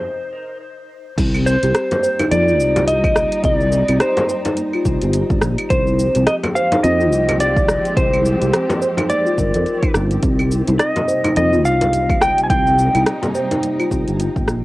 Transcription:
Already playing: electric slide guitar C5
1.18 fretless electric bass C2, steel tongue drum C4, kick, closed hi-hat, crash, cabasa
1.34 cabasa, claves
1.46 string section G3, electric slide guitar C5, cabasa
1.63 fretless electric bass C2, steel tongue drum G4, closed hi-hat, cabasa
1.75 cross-stick, closed hi-hat, cabasa
1.89 steel tongue drum A#3, string section D#4, closed hi-hat, frame drum, cabasa
2.03 steel tongue drum C5, cabasa
2.19 steel tongue drum D#4, closed hi-hat, frame drum, cabasa, claves
2.31 fretless electric bass F2, steel tongue drum A#3, electric slide guitar D5, closed hi-hat, cabasa
2.48 steel tongue drum F4, cabasa
2.60 fretless electric bass C2, cabasa
2.76 steel tongue drum G4, closed hi-hat, frame drum, cabasa
2.88 electric slide guitar D#5, closed hi-hat, cabasa
3.04 steel tongue drum A#3, kick, cabasa, claves
3.16 cross-stick, cabasa
3.32 closed hi-hat, cabasa
3.44 fretless electric bass C2, steel tongue drum C4, electric slide guitar D5, kick, closed hi-hat, cabasa
3.61 cabasa
3.72 cabasa
3.89 fretless electric bass C2, steel tongue drum G4, closed hi-hat, cabasa, claves
4.00 electric slide guitar C5, cross-stick, closed hi-hat, cabasa
4.17 steel tongue drum A#3, closed hi-hat, frame drum, cabasa
4.29 steel tongue drum C5, cabasa
4.45 steel tongue drum D#4, closed hi-hat, frame drum, cabasa
4.57 steel tongue drum A#3, closed hi-hat, cabasa
4.73 steel tongue drum F4, cabasa, claves
4.85 fretless electric bass C2, kick, cabasa
5.02 fretless electric bass G1, steel tongue drum G4, closed hi-hat, cabasa
5.13 closed hi-hat, cabasa
5.30 fretless electric bass G1, steel tongue drum A#3, kick, cabasa
5.42 fretless electric bass A#1, cross-stick, cabasa
5.58 closed hi-hat, cabasa, claves
5.70 fretless electric bass C2, string section F3, steel tongue drum C4, electric slide guitar C5, kick, closed hi-hat, cabasa
5.87 cabasa
5.93 string section G4
5.99 cabasa
6.15 fretless electric bass C2, steel tongue drum G4, closed hi-hat, cabasa
6.22 string section G#3
6.27 electric slide guitar D#5, cross-stick, closed hi-hat, cabasa
6.38 string section C4
6.43 steel tongue drum A#3, closed hi-hat, frame drum, cabasa, claves
6.55 steel tongue drum C5, electric slide guitar F5, cabasa
6.72 steel tongue drum D#4, closed hi-hat, frame drum, cabasa
6.83 fretless electric bass F2, steel tongue drum A#3, electric slide guitar D#5, closed hi-hat, cabasa
7.00 steel tongue drum F4, cabasa
7.12 fretless electric bass C2, cabasa
7.28 steel tongue drum G4, closed hi-hat, frame drum, cabasa, claves
7.40 electric slide guitar D5, closed hi-hat, cabasa
7.56 steel tongue drum A#3, kick, cabasa
7.68 cross-stick, cabasa
7.85 closed hi-hat, cabasa
7.97 fretless electric bass C2, steel tongue drum C4, electric slide guitar C5, kick, closed hi-hat, cabasa
8.13 cabasa, claves
8.25 cabasa
8.41 fretless electric bass C2, steel tongue drum G4, closed hi-hat, cabasa
8.53 cross-stick, closed hi-hat, cabasa
8.69 steel tongue drum A#3, closed hi-hat, frame drum, cabasa
8.82 steel tongue drum C5, cabasa
8.97 steel tongue drum D#4, closed hi-hat, frame drum, cabasa, claves
9.09 steel tongue drum A#3, electric slide guitar D5, closed hi-hat, cabasa
9.26 steel tongue drum F4, cabasa
9.38 fretless electric bass G1, steel tongue drum A#4, kick, cabasa
9.54 fretless electric bass F2, steel tongue drum A#4, closed hi-hat, cabasa
9.66 closed hi-hat, cabasa
9.83 steel tongue drum D#4, kick, closed hi-hat, cabasa, claves
9.94 fretless electric bass G1, steel tongue drum C4, cross-stick, cabasa
10.11 closed hi-hat, cabasa
10.23 fretless electric bass C2, string section C3, steel tongue drum C4, kick, closed hi-hat, cabasa
10.39 cabasa, claves
10.51 cabasa
10.68 fretless electric bass C2, steel tongue drum D#4, closed hi-hat, cabasa
10.78 string section G3, electric slide guitar D#5, cross-stick, closed hi-hat, cabasa
10.96 steel tongue drum A#3, closed hi-hat, frame drum, cabasa
11.08 steel tongue drum C5, cabasa
11.24 steel tongue drum D#4, closed hi-hat, frame drum, cabasa, claves
11.36 fretless electric bass F2, steel tongue drum A#3, electric slide guitar D#5, closed hi-hat, cabasa
11.52 steel tongue drum F4, cabasa
11.65 fretless electric bass C2, electric slide guitar F5, cabasa
11.81 steel tongue drum G4, closed hi-hat, frame drum, cabasa
11.93 closed hi-hat, cabasa
12.09 steel tongue drum A#3, kick, cabasa, claves
12.21 electric slide guitar G5, cross-stick, cabasa
12.28 string section D#4
12.38 closed hi-hat, cabasa
12.44 electric slide guitar G#5
12.50 fretless electric bass C2, steel tongue drum C4, electric slide guitar G5, kick, closed hi-hat, cabasa
12.67 cabasa
12.78 cabasa
12.95 fretless electric bass C2, steel tongue drum D#4, closed hi-hat, cabasa, claves
13.06 cross-stick, closed hi-hat, cabasa
13.23 steel tongue drum A#3, closed hi-hat, frame drum, cabasa
13.35 steel tongue drum C5, cabasa
13.51 steel tongue drum D#4, closed hi-hat, frame drum, cabasa
13.63 steel tongue drum A#3, closed hi-hat, cabasa
13.80 steel tongue drum F4, cabasa, claves
13.91 fretless electric bass C2, kick, cabasa
14.08 fretless electric bass G1, steel tongue drum G4, closed hi-hat, cabasa
14.20 closed hi-hat, cabasa
14.36 fretless electric bass G1, steel tongue drum A#3, kick, cabasa
14.48 fretless electric bass A#1, cross-stick, cabasa

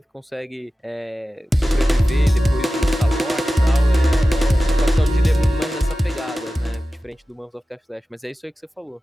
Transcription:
1.52 808-style bass D#1, synth texture A#4 A#5, kick, ride
1.62 snare
1.71 snare, ride
1.81 snare
1.90 snare, ride
1.99 kick
2.08 808-style bass A#1, ride
2.27 kick, open hi-hat
2.37 ride
2.45 808-style bass F#1, kick, ride
2.64 snare, ride
2.74 snare
2.82 808-style bass D#1, snare, ride
2.88 snare, ride
2.93 snare, ride
3.01 kick, ride
3.11 snare
3.20 snare, ride
3.30 snare, ride
3.38 snare, ride
3.48 snare, ride
3.57 808-style bass A#1, ride
3.67 snare
3.76 ride
3.94 808-style bass C#2, snare, ride
4.04 snare
4.13 808-style bass D#1, snare, ride
4.23 kick
4.32 snare, ride
4.41 snare, ride
4.50 808-style bass D#1, kick, ride
4.60 snare
4.69 snare, ride
4.79 snare
4.88 snare, ride
4.97 kick
5.06 808-style bass A#1, ride
5.25 kick, open hi-hat
5.35 ride
5.43 808-style bass F#1, kick, ride
5.62 snare, ride
5.72 snare
5.81 808-style bass D#1, ride
5.91 ride
5.99 kick, ride
6.09 snare
6.18 snare, ride
6.28 snare
6.37 snare, ride
6.47 snare
6.55 808-style bass A#1, ride
6.65 snare
6.74 808-style bass D#2, ride
6.93 snare, ride
7.02 808-style bass D#1, kick
7.11 ride
7.30 ride

